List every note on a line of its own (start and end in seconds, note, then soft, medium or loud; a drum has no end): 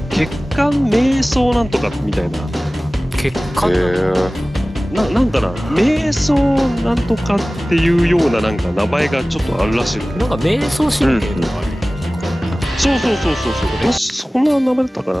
0.10 0.23 F1 medium
0.10 0.28 F2 medium
0.10 0.29 D3 medium
0.10 snare loud
0.10 closed hi-hat medium
0.31 0.43 F1 medium
0.31 0.49 F2 medium
0.31 0.49 D3 medium
0.31 closed hi-hat medium
0.51 0.63 A1 medium
0.51 0.69 F2 medium
0.51 0.70 D#3 medium
0.51 kick loud
0.51 closed hi-hat medium
0.71 0.84 A1 medium
0.71 0.89 F2 medium
0.71 0.90 D#3 medium
0.71 closed hi-hat medium
0.91 1.04 C2 medium
0.91 1.10 F2 medium
0.91 1.10 D3 medium
0.91 snare loud
0.91 closed hi-hat medium
1.12 1.24 C2 medium
1.12 1.30 F2 medium
1.12 1.30 D3 medium
1.12 closed hi-hat medium
1.32 1.44 F1 medium
1.32 1.50 F2 medium
1.32 1.50 C3 medium
1.32 kick loud
1.32 closed hi-hat medium
1.52 1.65 F1 medium
1.52 1.71 F2 medium
1.52 1.71 C3 medium
1.52 kick medium
1.52 closed hi-hat medium
1.73 1.85 C2 medium
1.73 1.91 F2 medium
1.73 1.91 D3 medium
1.73 snare loud
1.73 closed hi-hat medium
1.92 2.05 C2 medium
1.92 2.10 F2 medium
1.92 2.11 D3 medium
1.92 closed hi-hat medium
2.13 2.25 D2 medium
2.13 2.31 F2 medium
2.13 2.31 D#3 medium
2.13 kick loud
2.13 closed hi-hat medium
2.34 2.46 D2 medium
2.34 2.52 F2 medium
2.34 2.52 D#3 medium
2.34 closed hi-hat medium
2.53 2.65 D#2 medium
2.53 2.72 F2 medium
2.53 2.72 D3 medium
2.53 snare loud
2.53 closed hi-hat medium
2.74 2.86 D#2 medium
2.74 2.92 F2 medium
2.74 2.92 D3 medium
2.74 closed hi-hat medium
2.94 3.06 F1 medium
2.94 3.12 F2 medium
2.94 3.12 C3 medium
2.94 kick loud
2.94 closed hi-hat medium
3.14 3.26 F1 medium
3.14 3.32 F2 medium
3.14 3.32 C3 medium
3.14 kick medium
3.14 closed hi-hat medium
3.35 3.47 F1 medium
3.35 3.53 F2 medium
3.35 3.53 D3 medium
3.35 snare loud
3.35 closed hi-hat medium
3.54 3.67 F1 medium
3.54 3.73 F2 medium
3.54 3.73 D3 medium
3.54 closed hi-hat medium
3.74 3.87 A1 medium
3.74 3.92 F2 medium
3.74 3.93 D#3 medium
3.74 kick loud
3.74 closed hi-hat medium
3.94 4.07 A1 medium
3.94 4.12 F2 medium
3.94 4.13 D#3 medium
3.94 closed hi-hat medium
4.15 4.27 C2 medium
4.15 4.33 F2 medium
4.15 4.33 D3 medium
4.15 snare loud
4.15 closed hi-hat medium
4.35 4.47 D1 medium
4.35 4.53 F2 medium
4.35 4.53 D3 medium
4.35 closed hi-hat medium
4.54 4.67 C1 medium
4.54 4.73 C2 medium
4.54 4.73 G2 medium
4.54 kick loud
4.54 closed hi-hat medium
4.75 4.88 C1 medium
4.75 4.93 C2 medium
4.75 4.94 G2 medium
4.75 kick medium
4.75 closed hi-hat medium
4.95 5.09 G1 medium
4.95 5.13 C2 medium
4.95 5.14 A2 medium
4.95 snare loud
4.95 closed hi-hat medium
5.16 5.28 G1 medium
5.16 5.34 C2 medium
5.16 5.34 A2 medium
5.16 kick medium
5.16 closed hi-hat medium
5.36 5.49 A1 medium
5.36 5.54 C2 medium
5.36 5.54 A#2 medium
5.36 kick loud
5.36 closed hi-hat medium
5.56 5.69 A1 medium
5.56 5.74 C2 medium
5.56 5.75 A#2 medium
5.56 closed hi-hat medium
5.76 5.88 A#1 medium
5.76 5.95 C2 medium
5.76 5.95 A2 medium
5.76 snare loud
5.76 closed hi-hat medium
5.96 6.09 A#1 medium
5.96 6.15 C2 medium
5.96 6.15 A2 medium
5.96 kick medium
5.96 closed hi-hat medium
6.15 6.29 G1 medium
6.15 6.35 G2 medium
6.15 6.35 D3 medium
6.15 9.36 B3 medium
6.15 9.36 F4 medium
6.15 9.36 A#4 medium
6.15 kick loud
6.15 closed hi-hat medium
6.36 6.49 G1 medium
6.36 6.55 G2 medium
6.36 6.55 D3 medium
6.36 kick medium
6.36 closed hi-hat medium
6.55 6.68 G1 medium
6.55 6.76 G2 medium
6.55 6.76 E3 medium
6.55 snare loud
6.55 closed hi-hat medium
6.77 6.89 G1 medium
6.77 6.96 G2 medium
6.77 6.96 E3 medium
6.77 closed hi-hat medium
6.97 7.10 B1 medium
6.97 7.16 G2 medium
6.97 7.16 F3 medium
6.97 kick loud
6.97 closed hi-hat medium
7.17 7.30 B1 medium
7.17 7.36 G2 medium
7.17 7.36 F3 medium
7.17 closed hi-hat medium
7.37 7.50 D2 medium
7.37 7.56 G2 medium
7.37 7.56 E3 medium
7.37 snare loud
7.37 closed hi-hat medium
7.57 7.69 D2 medium
7.57 7.77 G2 medium
7.57 7.77 E3 medium
7.57 closed hi-hat medium
7.78 7.91 G1 medium
7.78 7.97 G2 medium
7.78 7.97 D3 medium
7.78 kick loud
7.78 closed hi-hat medium
7.98 8.11 G1 medium
7.98 8.17 G2 medium
7.98 8.17 D3 medium
7.98 kick medium
7.98 closed hi-hat medium
8.18 8.30 D2 medium
8.18 8.37 G2 medium
8.18 8.37 E3 medium
8.18 snare loud
8.18 closed hi-hat medium
8.38 8.51 D2 medium
8.38 8.57 G2 medium
8.38 8.57 E3 medium
8.38 closed hi-hat medium
8.59 8.71 E2 medium
8.59 8.78 G2 medium
8.59 8.78 F3 medium
8.59 kick medium
8.59 closed hi-hat medium
8.79 8.91 E2 medium
8.79 8.98 G2 medium
8.79 8.98 F3 medium
8.79 closed hi-hat medium
8.99 9.12 F2 medium
8.99 9.18 G2 medium
8.99 9.18 E3 medium
8.99 snare loud
8.99 closed hi-hat medium
9.19 9.32 E1 medium
9.19 9.38 G2 medium
9.19 9.38 E3 medium
9.19 closed hi-hat medium
9.37 9.52 F1 medium
9.37 9.58 F2 medium
9.37 9.58 C3 medium
9.37 9.52 A#3 medium
9.37 9.52 E4 medium
9.37 9.52 A4 medium
9.37 kick loud
9.37 closed hi-hat medium
9.52 10.99 A3 medium
9.52 10.99 D#4 medium
9.52 11.00 G#4 medium
9.59 9.72 F1 medium
9.59 9.78 F2 medium
9.59 9.79 C3 medium
9.59 kick medium
9.59 closed hi-hat medium
9.71 snare soft
9.80 9.92 F1 medium
9.80 9.98 F2 medium
9.80 9.99 D3 medium
9.80 snare loud
9.80 closed hi-hat medium
10.00 10.12 F1 medium
10.00 10.18 F2 medium
10.00 10.19 D3 medium
10.00 closed hi-hat medium
10.20 10.33 A1 medium
10.20 10.38 F2 medium
10.20 10.39 D#3 medium
10.20 kick loud
10.20 closed hi-hat medium
10.40 10.53 A1 medium
10.40 10.59 F2 medium
10.40 10.59 D#3 medium
10.40 closed hi-hat medium
10.61 10.73 C2 medium
10.61 10.79 F2 medium
10.61 10.79 D3 medium
10.61 snare loud
10.61 closed hi-hat medium
10.81 10.93 D1 medium
10.81 10.99 F2 medium
10.81 11.00 D3 medium
10.81 closed hi-hat soft
10.93 snare soft
11.00 11.14 C1 medium
11.00 11.20 C2 medium
11.00 11.20 G2 medium
11.00 11.81 D#4 medium
11.00 11.81 E4 medium
11.00 11.80 A#4 medium
11.00 kick medium
11.00 closed hi-hat medium
11.22 11.34 C1 medium
11.22 11.40 C2 medium
11.22 11.40 G2 medium
11.22 kick medium
11.22 closed hi-hat medium
11.42 11.54 G1 medium
11.42 11.60 C2 medium
11.42 11.60 A2 medium
11.42 snare loud
11.42 closed hi-hat medium
11.62 11.75 F1 medium
11.62 11.80 C2 medium
11.62 11.81 A2 medium
11.62 kick medium
11.62 closed hi-hat medium
11.82 11.94 G1 medium
11.82 12.01 G2 medium
11.82 12.01 D3 medium
11.82 12.62 B3 medium
11.82 12.62 F4 medium
11.82 12.62 A#4 medium
11.82 kick loud
11.82 closed hi-hat medium
12.01 12.14 E2 medium
12.01 12.21 G2 medium
12.01 12.21 F3 medium
12.01 closed hi-hat medium
12.23 12.35 F2 medium
12.23 12.41 G2 medium
12.23 12.41 E3 medium
12.23 snare medium
12.42 12.55 F2 medium
12.42 12.61 G2 medium
12.42 12.61 E3 medium
12.42 mid tom medium
12.52 floor tom medium
12.62 12.81 C1 medium
12.62 12.82 C2 medium
12.62 12.83 C3 medium
12.62 13.98 D#4 medium
12.62 13.98 G4 medium
12.62 13.98 A#4 medium
12.62 kick loud
12.62 crash loud
12.82 13.01 D#1 medium
12.82 13.02 D#2 medium
12.82 13.03 D#3 medium
12.82 13.04 A5 medium
12.82 kick medium
12.82 open hi-hat medium
12.94 snare soft
13.02 13.21 F#1 medium
13.02 13.22 F#2 medium
13.02 13.23 F#3 medium
13.02 13.24 G5 medium
13.02 snare loud
13.02 open hi-hat medium
13.23 13.60 C1 medium
13.23 13.63 C2 medium
13.23 13.63 C3 medium
13.23 13.44 D5 medium
13.23 kick loud
13.23 open hi-hat medium
13.42 13.64 C5 medium
13.42 open hi-hat medium
13.62 13.98 D#1 medium
13.62 13.98 D#2 medium
13.62 13.98 D#3 medium
13.62 13.84 A4 medium
13.62 kick loud
13.62 open hi-hat soft
13.83 13.98 G4 medium
13.83 snare loud
13.83 open hi-hat medium